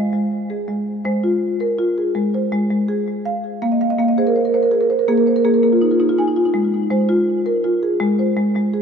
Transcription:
0.00 0.12 G#3 medium
0.00 0.31 C5 medium
0.00 0.50 D#5 medium
0.13 0.50 G#3 medium
0.50 0.87 G#4 medium
0.68 1.04 G#3 medium
1.05 2.11 G#3 medium
1.05 1.60 C5 medium
1.24 1.60 F4 medium
1.60 2.15 A#4 medium
1.78 2.15 F4 medium
1.98 2.52 G#4 medium
2.15 2.51 G#3 medium
2.34 2.89 C5 medium
2.52 2.69 G#3 medium
2.70 3.07 G#3 medium
2.88 3.44 G#4 medium
3.25 3.61 F5 medium
3.62 3.96 A#3 medium
3.62 3.79 F5 medium
3.72 3.89 D#5 medium
3.81 3.97 F5 medium
3.90 4.07 D#5 medium
3.99 5.04 A#3 medium
3.99 4.16 F5 medium
4.08 4.25 D#5 medium
4.18 4.54 G#4 medium
4.18 4.34 C5 medium
4.27 4.44 A#4 medium
4.36 4.53 C5 medium
4.45 4.61 A#4 medium
4.54 4.71 C5 medium
4.63 4.79 A#4 medium
4.71 4.73 G#4 medium
4.81 4.98 A#4 medium
4.90 5.07 C5 medium
4.99 5.16 A#4 medium
5.08 5.42 A#3 loud
5.08 5.26 G#4 medium
5.17 5.35 A#4 medium
5.27 5.44 C5 medium
5.36 5.53 A#4 medium
5.44 5.62 A#3 medium
5.44 5.62 G#4 medium
5.54 5.71 A#4 medium
5.63 6.00 A#3 medium
5.63 5.80 G#4 medium
5.72 5.90 F4 medium
5.81 5.99 D#4 medium
5.91 6.08 F4 medium
6.00 6.17 D#4 medium
6.09 6.26 F4 medium
6.18 6.26 D#4 medium
6.18 6.55 G#5 medium
6.28 6.44 D#4 medium
6.36 6.53 F4 medium
6.45 6.62 D#4 medium
6.54 6.89 G#3 medium
6.91 7.96 G#3 medium
6.91 7.46 C5 medium
7.09 7.46 F4 medium
7.46 8.00 A#4 medium
7.64 8.01 F4 medium
7.83 8.37 G#4 medium
8.00 8.34 G#3 loud
8.19 8.74 C5 medium
8.37 8.55 G#3 medium
8.56 8.81 G#3 medium
8.74 8.81 G#4 medium

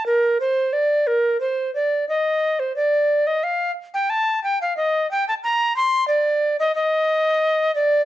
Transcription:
0.06 0.38 A#4 medium
0.40 0.74 C5 medium
0.73 1.09 D5 medium
1.07 1.40 A#4 medium
1.41 1.73 C5 medium
1.75 2.08 D5 medium
2.09 2.61 D#5 medium
2.60 2.75 C5 medium
2.76 3.28 D5 medium
3.27 3.45 D#5 medium
3.44 3.71 F5 medium
3.94 4.11 G5 medium
4.10 4.42 A5 loud
4.44 4.59 G5 medium
4.62 4.76 F5 medium
4.77 5.09 D#5 loud
5.11 5.27 G5 medium
5.28 5.34 A5 medium
5.44 5.76 A#5 loud
5.76 6.07 C6 loud
6.08 6.57 D5 medium
6.60 6.75 D#5 medium
6.75 7.74 D#5 loud
7.75 8.05 D5 loud

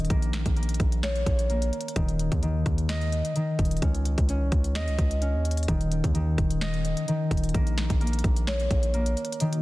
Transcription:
0.00 0.15 D#3 medium
0.00 0.67 C#4 medium
0.00 0.96 D#5 medium
0.05 closed hi-hat medium
0.10 0.44 A#1 loud
0.10 0.56 A#3 loud
0.10 kick loud
0.10 closed hi-hat medium
0.22 closed hi-hat medium
0.33 finger snap medium
0.33 snare medium
0.33 closed hi-hat medium
0.46 0.79 A#1 loud
0.46 kick medium
0.46 closed hi-hat medium
0.56 1.49 A#3 medium
0.56 closed hi-hat soft
0.63 closed hi-hat medium
0.69 closed hi-hat medium
0.74 closed hi-hat medium
0.80 1.25 A#1 loud
0.80 kick loud
0.80 closed hi-hat medium
0.92 closed hi-hat medium
1.03 2.94 C#5 medium
1.03 finger snap loud
1.03 snare loud
1.03 closed hi-hat medium
1.16 closed hi-hat soft
1.26 1.71 A#1 loud
1.26 kick medium
1.26 closed hi-hat medium
1.39 closed hi-hat medium
1.50 4.71 A#3 medium
1.50 closed hi-hat soft
1.62 closed hi-hat medium
1.73 closed hi-hat soft
1.81 closed hi-hat medium
1.88 closed hi-hat medium
1.96 2.30 D#1 loud
1.96 2.41 D#3 medium
1.96 kick loud
1.96 closed hi-hat medium
2.08 closed hi-hat medium
2.19 closed hi-hat medium
2.32 2.65 D#2 loud
2.32 kick medium
2.32 closed hi-hat medium
2.43 3.35 D#3 medium
2.43 closed hi-hat medium
2.66 3.22 D#2 loud
2.66 kick loud
2.66 closed hi-hat medium
2.78 closed hi-hat medium
2.89 4.67 D#5 loud
2.89 finger snap loud
2.89 snare loud
2.89 closed hi-hat medium
3.01 closed hi-hat soft
3.12 closed hi-hat medium
3.25 closed hi-hat medium
3.36 3.87 D#3 medium
3.36 closed hi-hat medium
3.59 3.81 D#1 loud
3.59 kick loud
3.59 closed hi-hat medium
3.65 closed hi-hat medium
3.71 closed hi-hat medium
3.77 closed hi-hat medium
3.82 4.16 C#2 loud
3.82 4.29 C#4 medium
3.82 kick loud
3.82 closed hi-hat medium
3.95 closed hi-hat medium
4.05 closed hi-hat medium
4.18 4.43 C#2 loud
4.18 kick medium
4.18 closed hi-hat medium
4.29 5.21 C#4 medium
4.29 closed hi-hat medium
4.41 4.52 C2 loud
4.52 4.77 C#2 loud
4.52 kick loud
4.52 closed hi-hat medium
4.64 closed hi-hat medium
4.75 4.89 D#2 loud
4.75 6.54 D#5 loud
4.75 finger snap loud
4.75 snare loud
4.75 closed hi-hat medium
4.88 4.98 C#2 loud
4.88 closed hi-hat soft
4.99 5.36 C#2 loud
4.99 kick medium
4.99 closed hi-hat medium
5.11 closed hi-hat medium
5.22 8.11 C#4 medium
5.22 closed hi-hat medium
5.34 5.67 D#2 loud
5.45 closed hi-hat medium
5.51 closed hi-hat medium
5.57 closed hi-hat medium
5.63 closed hi-hat medium
5.68 6.02 D#1 loud
5.68 6.13 D#3 medium
5.68 kick loud
5.68 closed hi-hat medium
5.81 closed hi-hat medium
5.92 closed hi-hat medium
6.04 6.37 D#2 loud
6.04 kick medium
6.04 closed hi-hat medium
6.14 7.07 D#3 medium
6.14 closed hi-hat medium
6.38 6.95 D#1 loud
6.38 kick loud
6.38 closed hi-hat medium
6.50 closed hi-hat medium
6.61 8.40 D#5 loud
6.61 finger snap loud
6.61 snare loud
6.61 closed hi-hat medium
6.74 closed hi-hat soft
6.85 closed hi-hat medium
6.97 closed hi-hat medium
7.08 7.59 D#3 medium
7.08 closed hi-hat medium
7.31 7.53 D#1 loud
7.31 kick medium
7.31 closed hi-hat medium
7.37 closed hi-hat medium
7.44 closed hi-hat medium
7.49 closed hi-hat medium
7.54 7.89 A#1 loud
7.54 8.00 A#3 medium
7.54 kick loud
7.54 closed hi-hat medium
7.67 closed hi-hat medium
7.78 finger snap medium
7.78 snare medium
7.78 closed hi-hat medium
7.90 8.23 A#1 loud
7.90 kick medium
7.90 closed hi-hat medium
8.01 8.93 A#3 medium
8.01 closed hi-hat soft
8.07 closed hi-hat medium
8.13 closed hi-hat medium
8.19 closed hi-hat medium
8.24 8.69 A#1 loud
8.24 kick loud
8.24 closed hi-hat medium
8.36 closed hi-hat medium
8.47 9.61 C#5 medium
8.47 finger snap loud
8.47 snare loud
8.47 closed hi-hat medium
8.60 closed hi-hat soft
8.71 9.15 A#1 loud
8.71 kick medium
8.71 closed hi-hat medium
8.83 closed hi-hat medium
8.94 9.61 A#3 medium
8.94 closed hi-hat soft
9.06 closed hi-hat medium
9.17 closed hi-hat soft
9.25 closed hi-hat medium
9.32 closed hi-hat medium
9.40 9.61 D#3 medium
9.40 9.61 A#3 medium
9.40 9.61 D#4 medium
9.40 9.61 F#4 medium
9.40 9.61 D#5 medium
9.40 closed hi-hat medium
9.53 closed hi-hat medium

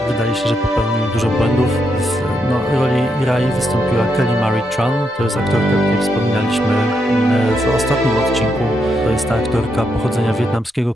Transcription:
0.00 0.39 G2 medium
0.00 0.48 D4 soft
0.00 0.11 E4 medium
0.00 1.17 G4 medium
0.00 1.24 G4 medium
0.00 1.17 B4 medium
0.00 1.18 B4 medium
0.00 1.17 D5 medium
0.00 0.11 E5 medium
0.00 0.11 G5 medium
0.10 1.24 G3 medium
0.10 1.22 D4 medium
0.10 1.21 D5 medium
0.10 0.39 D5 medium
0.10 1.24 D5 medium
0.10 1.19 B5 medium
0.39 0.67 G5 medium
0.68 0.95 B5 medium
0.96 1.22 D6 medium
1.05 4.95 F#2 medium
1.09 4.99 C4 soft
1.13 5.03 D4 soft
1.18 2.10 F#1 medium
1.18 1.48 C4 medium
1.18 5.08 A4 soft
1.18 3.32 A4 medium
1.18 1.48 C5 medium
1.18 5.31 C5 medium
1.18 7.29 D5 medium
1.18 2.27 A5 medium
1.22 2.28 D3 medium
1.22 5.36 A4 medium
1.22 2.28 C5 medium
1.22 5.32 C5 medium
1.22 1.48 D5 medium
1.22 1.77 A5 medium
1.48 2.28 B3 medium
1.48 2.27 B4 medium
1.48 1.76 F#5 medium
1.78 2.03 A5 medium
2.05 2.30 C6 medium
2.27 3.14 D3 medium
2.27 3.31 A3 medium
2.27 3.32 A4 medium
2.27 3.16 C5 medium
2.27 3.30 A5 medium
2.32 2.56 A5 medium
2.59 2.83 F#5 medium
2.85 3.08 D5 medium
3.11 3.34 F#5 medium
3.31 4.16 F#1 medium
3.31 5.04 D3 medium
3.31 4.84 F#3 medium
3.31 4.85 F#4 medium
3.31 5.05 C5 medium
3.31 5.12 A5 medium
3.31 3.57 A5 medium
3.35 5.32 A4 medium
3.61 3.84 C6 medium
3.86 4.09 A5 medium
4.11 4.35 F#5 medium
4.37 4.61 D5 medium
4.63 4.87 F#5 medium
4.89 5.12 A5 medium
5.14 7.43 G2 medium
5.14 5.37 C6 medium
5.22 7.46 B3 medium
5.26 7.48 D4 medium
5.32 6.18 G1 medium
5.32 6.31 D3 medium
5.32 6.31 G3 medium
5.32 7.50 G4 medium
5.32 7.43 G4 medium
5.32 7.43 B4 medium
5.32 6.31 B4 medium
5.32 6.34 G5 medium
5.36 6.32 G4 medium
5.36 7.29 B4 medium
5.36 6.08 B4 loud
5.36 5.60 D5 medium
5.36 5.85 B5 medium
5.61 5.85 G5 medium
5.86 6.10 B5 medium
6.09 6.35 D6 medium
6.34 7.48 D3 medium
6.34 7.48 B3 loud
6.34 6.94 G4 medium
6.34 7.47 B4 medium
6.34 7.49 B4 medium
6.34 7.45 G5 medium
6.34 6.62 B5 medium
6.62 6.90 G5 medium
6.90 7.47 B4 medium
6.90 7.19 D5 medium
7.19 7.47 G5 medium
7.29 8.51 C3 medium
7.34 8.42 C4 soft
7.38 8.56 E4 soft
7.43 8.58 C3 medium
7.43 9.69 A4 medium
7.43 8.56 A4 medium
7.43 9.62 C5 medium
7.43 7.75 E5 medium
7.43 8.56 E5 medium
7.47 8.38 C2 medium
7.47 8.56 E4 medium
7.47 9.66 A4 medium
7.47 8.03 A4 medium
7.47 7.73 C5 medium
7.47 8.55 C5 medium
7.47 8.57 A5 medium
7.77 8.03 E5 medium
8.01 8.59 G4 medium
8.01 8.29 A5 medium
8.29 8.56 C6 medium
8.38 9.62 D3 medium
8.43 9.64 C4 soft
8.47 9.56 D4 soft
8.52 9.47 D2 medium
8.52 9.69 F#4 soft
8.52 9.66 F#4 medium
8.52 9.38 A4 medium
8.56 9.48 D2 medium
8.56 9.65 D3 medium
8.56 9.37 A3 medium
8.56 9.66 F#4 medium
8.56 8.81 C5 medium
8.56 9.68 C5 medium
8.56 8.82 D5 medium
8.56 9.66 F#5 medium
8.83 9.11 D5 medium
9.11 9.39 F#5 medium
9.37 9.66 B3 medium
9.37 9.65 B4 medium
9.37 9.66 A5 soft
9.48 10.59 G2 soft
9.52 10.59 B3 soft
9.57 10.59 D4 soft
9.61 10.59 G4 soft
9.61 10.59 A4 medium
9.61 9.92 B4 soft
9.66 10.59 G1 medium
9.66 10.59 G2 medium
9.66 10.59 D3 medium
9.66 10.59 A3 medium
9.66 10.59 D4 medium
9.66 10.59 G4 medium
9.66 10.59 G4 soft
9.66 10.59 B4 medium
9.66 10.59 B4 soft
9.66 10.59 G5 medium
9.93 10.22 D5 soft
10.22 10.51 G5 soft
10.50 10.59 B5 soft

